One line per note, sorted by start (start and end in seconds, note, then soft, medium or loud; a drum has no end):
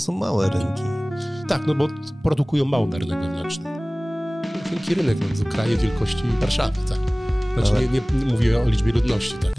0.00 0.37 D3 medium
0.00 0.38 A3 medium
0.00 0.38 B3 medium
0.00 0.42 G4 medium
0.40 2.70 G#2 medium
0.40 2.71 C#3 medium
0.40 2.71 G#3 medium
0.40 2.72 B3 medium
0.40 0.78 C#4 medium
0.45 0.51 D#4 medium
0.51 2.76 F5 medium
0.77 1.09 F#4 loud
1.11 1.46 F4 medium
1.45 2.10 D#4 medium
2.73 5.04 E3 medium
2.73 5.04 A3 medium
2.73 5.05 C#4 medium
2.78 5.06 F#4 medium
3.11 3.41 C#4 medium
3.44 3.52 F#4 medium
3.65 3.80 D4 medium
3.78 5.10 E4 medium
4.44 snare medium
4.55 snare soft
4.65 snare medium
4.76 snare medium
4.87 snare medium
4.99 snare medium
5.07 5.75 D#3 medium
5.07 5.75 A3 medium
5.07 5.76 B3 medium
5.07 5.76 G4 medium
5.07 mid tom medium
5.21 snare medium
5.31 mid tom medium
5.42 5.67 G4 medium
5.42 floor tom medium
5.54 snare medium
5.65 5.79 B4 medium
5.65 snare medium
5.72 6.19 E1 medium
5.72 8.37 E3 medium
5.72 8.37 G3 soft
5.72 8.38 D4 medium
5.72 kick loud
5.72 ride medium
5.78 5.99 A4 loud
5.78 8.39 F#5 medium
5.98 6.33 G4 medium
6.08 ride medium
6.28 7.91 G1 medium
6.28 6.46 F#4 medium
6.28 snare soft
6.41 6.63 D4 medium
6.41 snare loud
6.41 hi-hat pedal soft
6.41 ride medium
6.64 6.70 E4 medium
6.75 8.12 F#4 loud
6.75 ride soft
6.95 ride soft
7.08 kick medium
7.08 ride medium
7.29 kick medium
7.42 ride medium
7.62 kick medium
7.62 ride soft
7.75 snare medium
7.75 hi-hat pedal soft
7.75 ride medium
7.97 snare soft
8.09 8.33 G4 medium
8.09 kick medium
8.09 snare soft
8.09 ride medium
8.29 8.45 B4 medium
8.29 ride soft
8.39 8.85 A1 medium
8.39 9.53 G3 medium
8.39 9.53 B3 medium
8.39 8.50 C#4 soft
8.39 kick loud
8.39 ride medium
8.43 8.66 A4 loud
8.43 9.53 A4 medium
8.49 9.53 D4 medium
8.64 8.98 G4 medium
8.75 ride medium
8.95 9.53 B1 medium
8.95 9.12 B4 medium
8.95 kick medium
8.95 snare soft
9.08 9.30 A4 medium
9.08 snare loud
9.08 hi-hat pedal soft
9.08 ride medium
9.30 9.46 G4 medium
9.41 9.53 A4 loud
9.41 kick medium
9.41 ride soft